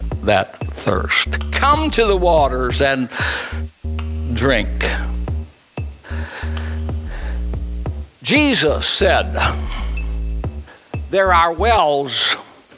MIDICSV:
0, 0, Header, 1, 3, 480
1, 0, Start_track
1, 0, Tempo, 645161
1, 89, Time_signature, 4, 2, 24, 8
1, 8758, End_track
2, 0, Start_track
2, 0, Title_t, "Analog synth bass"
2, 0, Program_c, 0, 38
2, 86, Note_on_c, 0, 38, 101
2, 194, Note_off_c, 0, 38, 0
2, 698, Note_on_c, 0, 38, 84
2, 789, Note_off_c, 0, 38, 0
2, 938, Note_on_c, 0, 38, 84
2, 1418, Note_on_c, 0, 26, 86
2, 1429, Note_off_c, 0, 38, 0
2, 1509, Note_off_c, 0, 26, 0
2, 1528, Note_on_c, 0, 33, 90
2, 1978, Note_off_c, 0, 33, 0
2, 2007, Note_on_c, 0, 39, 99
2, 2115, Note_off_c, 0, 39, 0
2, 2619, Note_on_c, 0, 39, 80
2, 2710, Note_off_c, 0, 39, 0
2, 2859, Note_on_c, 0, 39, 83
2, 3339, Note_on_c, 0, 27, 80
2, 3350, Note_off_c, 0, 39, 0
2, 3430, Note_off_c, 0, 27, 0
2, 3449, Note_on_c, 0, 34, 92
2, 3898, Note_off_c, 0, 34, 0
2, 3927, Note_on_c, 0, 39, 102
2, 4035, Note_off_c, 0, 39, 0
2, 4542, Note_on_c, 0, 39, 85
2, 4631, Note_off_c, 0, 39, 0
2, 4782, Note_on_c, 0, 39, 83
2, 5259, Note_on_c, 0, 27, 77
2, 5270, Note_off_c, 0, 39, 0
2, 5350, Note_off_c, 0, 27, 0
2, 5370, Note_on_c, 0, 34, 95
2, 5819, Note_off_c, 0, 34, 0
2, 5847, Note_on_c, 0, 38, 103
2, 5955, Note_off_c, 0, 38, 0
2, 6459, Note_on_c, 0, 38, 81
2, 6550, Note_off_c, 0, 38, 0
2, 6698, Note_on_c, 0, 38, 89
2, 7178, Note_on_c, 0, 26, 85
2, 7189, Note_off_c, 0, 38, 0
2, 7269, Note_off_c, 0, 26, 0
2, 7285, Note_on_c, 0, 33, 99
2, 7736, Note_off_c, 0, 33, 0
2, 7767, Note_on_c, 0, 38, 102
2, 7875, Note_off_c, 0, 38, 0
2, 8378, Note_on_c, 0, 38, 85
2, 8469, Note_off_c, 0, 38, 0
2, 8618, Note_on_c, 0, 38, 92
2, 8758, Note_off_c, 0, 38, 0
2, 8758, End_track
3, 0, Start_track
3, 0, Title_t, "Drums"
3, 86, Note_on_c, 9, 36, 119
3, 94, Note_on_c, 9, 69, 47
3, 160, Note_off_c, 9, 36, 0
3, 168, Note_off_c, 9, 69, 0
3, 221, Note_on_c, 9, 69, 33
3, 296, Note_off_c, 9, 69, 0
3, 330, Note_on_c, 9, 69, 78
3, 405, Note_off_c, 9, 69, 0
3, 456, Note_on_c, 9, 36, 109
3, 458, Note_on_c, 9, 75, 57
3, 460, Note_on_c, 9, 69, 34
3, 530, Note_off_c, 9, 36, 0
3, 532, Note_off_c, 9, 75, 0
3, 535, Note_off_c, 9, 69, 0
3, 572, Note_on_c, 9, 69, 43
3, 647, Note_off_c, 9, 69, 0
3, 700, Note_on_c, 9, 69, 32
3, 774, Note_off_c, 9, 69, 0
3, 811, Note_on_c, 9, 69, 82
3, 885, Note_off_c, 9, 69, 0
3, 942, Note_on_c, 9, 69, 36
3, 1016, Note_off_c, 9, 69, 0
3, 1049, Note_on_c, 9, 26, 77
3, 1051, Note_on_c, 9, 69, 45
3, 1124, Note_off_c, 9, 26, 0
3, 1126, Note_off_c, 9, 69, 0
3, 1287, Note_on_c, 9, 36, 99
3, 1292, Note_on_c, 9, 69, 84
3, 1361, Note_off_c, 9, 36, 0
3, 1366, Note_off_c, 9, 69, 0
3, 1422, Note_on_c, 9, 69, 36
3, 1496, Note_off_c, 9, 69, 0
3, 1531, Note_on_c, 9, 69, 50
3, 1605, Note_off_c, 9, 69, 0
3, 1767, Note_on_c, 9, 36, 68
3, 1770, Note_on_c, 9, 69, 77
3, 1841, Note_off_c, 9, 36, 0
3, 1845, Note_off_c, 9, 69, 0
3, 1899, Note_on_c, 9, 69, 36
3, 1973, Note_off_c, 9, 69, 0
3, 2007, Note_on_c, 9, 36, 109
3, 2011, Note_on_c, 9, 69, 46
3, 2081, Note_off_c, 9, 36, 0
3, 2085, Note_off_c, 9, 69, 0
3, 2141, Note_on_c, 9, 69, 30
3, 2215, Note_off_c, 9, 69, 0
3, 2251, Note_on_c, 9, 69, 80
3, 2325, Note_off_c, 9, 69, 0
3, 2376, Note_on_c, 9, 36, 106
3, 2378, Note_on_c, 9, 75, 56
3, 2380, Note_on_c, 9, 69, 32
3, 2451, Note_off_c, 9, 36, 0
3, 2453, Note_off_c, 9, 75, 0
3, 2455, Note_off_c, 9, 69, 0
3, 2490, Note_on_c, 9, 69, 45
3, 2564, Note_off_c, 9, 69, 0
3, 2622, Note_on_c, 9, 69, 31
3, 2696, Note_off_c, 9, 69, 0
3, 2730, Note_on_c, 9, 69, 72
3, 2804, Note_off_c, 9, 69, 0
3, 2861, Note_on_c, 9, 69, 34
3, 2935, Note_off_c, 9, 69, 0
3, 2967, Note_on_c, 9, 26, 74
3, 2969, Note_on_c, 9, 69, 43
3, 3042, Note_off_c, 9, 26, 0
3, 3044, Note_off_c, 9, 69, 0
3, 3210, Note_on_c, 9, 69, 76
3, 3284, Note_off_c, 9, 69, 0
3, 3338, Note_on_c, 9, 69, 34
3, 3413, Note_off_c, 9, 69, 0
3, 3450, Note_on_c, 9, 69, 46
3, 3524, Note_off_c, 9, 69, 0
3, 3577, Note_on_c, 9, 75, 78
3, 3651, Note_off_c, 9, 75, 0
3, 3689, Note_on_c, 9, 69, 79
3, 3763, Note_off_c, 9, 69, 0
3, 3819, Note_on_c, 9, 69, 34
3, 3893, Note_off_c, 9, 69, 0
3, 3927, Note_on_c, 9, 36, 110
3, 3928, Note_on_c, 9, 69, 46
3, 4001, Note_off_c, 9, 36, 0
3, 4003, Note_off_c, 9, 69, 0
3, 4059, Note_on_c, 9, 69, 31
3, 4133, Note_off_c, 9, 69, 0
3, 4169, Note_on_c, 9, 69, 74
3, 4243, Note_off_c, 9, 69, 0
3, 4295, Note_on_c, 9, 75, 60
3, 4297, Note_on_c, 9, 36, 107
3, 4297, Note_on_c, 9, 69, 33
3, 4369, Note_off_c, 9, 75, 0
3, 4371, Note_off_c, 9, 36, 0
3, 4371, Note_off_c, 9, 69, 0
3, 4407, Note_on_c, 9, 69, 44
3, 4482, Note_off_c, 9, 69, 0
3, 4537, Note_on_c, 9, 69, 29
3, 4612, Note_off_c, 9, 69, 0
3, 4649, Note_on_c, 9, 69, 74
3, 4723, Note_off_c, 9, 69, 0
3, 4781, Note_on_c, 9, 69, 32
3, 4855, Note_off_c, 9, 69, 0
3, 4889, Note_on_c, 9, 26, 74
3, 4891, Note_on_c, 9, 69, 44
3, 4963, Note_off_c, 9, 26, 0
3, 4965, Note_off_c, 9, 69, 0
3, 5127, Note_on_c, 9, 36, 92
3, 5131, Note_on_c, 9, 69, 75
3, 5201, Note_off_c, 9, 36, 0
3, 5205, Note_off_c, 9, 69, 0
3, 5259, Note_on_c, 9, 69, 32
3, 5333, Note_off_c, 9, 69, 0
3, 5371, Note_on_c, 9, 69, 45
3, 5445, Note_off_c, 9, 69, 0
3, 5607, Note_on_c, 9, 36, 61
3, 5609, Note_on_c, 9, 69, 76
3, 5681, Note_off_c, 9, 36, 0
3, 5684, Note_off_c, 9, 69, 0
3, 5741, Note_on_c, 9, 69, 34
3, 5815, Note_off_c, 9, 69, 0
3, 5847, Note_on_c, 9, 36, 110
3, 5851, Note_on_c, 9, 69, 44
3, 5921, Note_off_c, 9, 36, 0
3, 5926, Note_off_c, 9, 69, 0
3, 5980, Note_on_c, 9, 69, 31
3, 6055, Note_off_c, 9, 69, 0
3, 6091, Note_on_c, 9, 69, 73
3, 6166, Note_off_c, 9, 69, 0
3, 6216, Note_on_c, 9, 36, 104
3, 6219, Note_on_c, 9, 75, 64
3, 6221, Note_on_c, 9, 69, 32
3, 6291, Note_off_c, 9, 36, 0
3, 6293, Note_off_c, 9, 75, 0
3, 6295, Note_off_c, 9, 69, 0
3, 6331, Note_on_c, 9, 69, 44
3, 6406, Note_off_c, 9, 69, 0
3, 6460, Note_on_c, 9, 69, 28
3, 6535, Note_off_c, 9, 69, 0
3, 6570, Note_on_c, 9, 69, 74
3, 6645, Note_off_c, 9, 69, 0
3, 6699, Note_on_c, 9, 69, 31
3, 6774, Note_off_c, 9, 69, 0
3, 6809, Note_on_c, 9, 26, 73
3, 6811, Note_on_c, 9, 69, 43
3, 6883, Note_off_c, 9, 26, 0
3, 6885, Note_off_c, 9, 69, 0
3, 7051, Note_on_c, 9, 69, 75
3, 7125, Note_off_c, 9, 69, 0
3, 7182, Note_on_c, 9, 69, 30
3, 7256, Note_off_c, 9, 69, 0
3, 7290, Note_on_c, 9, 69, 45
3, 7365, Note_off_c, 9, 69, 0
3, 7417, Note_on_c, 9, 75, 85
3, 7492, Note_off_c, 9, 75, 0
3, 7529, Note_on_c, 9, 69, 81
3, 7604, Note_off_c, 9, 69, 0
3, 7659, Note_on_c, 9, 69, 32
3, 7733, Note_off_c, 9, 69, 0
3, 7767, Note_on_c, 9, 36, 115
3, 7769, Note_on_c, 9, 69, 47
3, 7841, Note_off_c, 9, 36, 0
3, 7844, Note_off_c, 9, 69, 0
3, 7900, Note_on_c, 9, 69, 31
3, 7974, Note_off_c, 9, 69, 0
3, 8010, Note_on_c, 9, 69, 77
3, 8084, Note_off_c, 9, 69, 0
3, 8137, Note_on_c, 9, 36, 108
3, 8139, Note_on_c, 9, 75, 69
3, 8141, Note_on_c, 9, 69, 32
3, 8211, Note_off_c, 9, 36, 0
3, 8213, Note_off_c, 9, 75, 0
3, 8215, Note_off_c, 9, 69, 0
3, 8252, Note_on_c, 9, 69, 42
3, 8326, Note_off_c, 9, 69, 0
3, 8379, Note_on_c, 9, 69, 30
3, 8454, Note_off_c, 9, 69, 0
3, 8488, Note_on_c, 9, 69, 74
3, 8562, Note_off_c, 9, 69, 0
3, 8618, Note_on_c, 9, 69, 34
3, 8693, Note_off_c, 9, 69, 0
3, 8727, Note_on_c, 9, 26, 78
3, 8729, Note_on_c, 9, 69, 42
3, 8758, Note_off_c, 9, 26, 0
3, 8758, Note_off_c, 9, 69, 0
3, 8758, End_track
0, 0, End_of_file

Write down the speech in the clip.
that thirsts. Come to the waters and drink. Jesus said, There are wells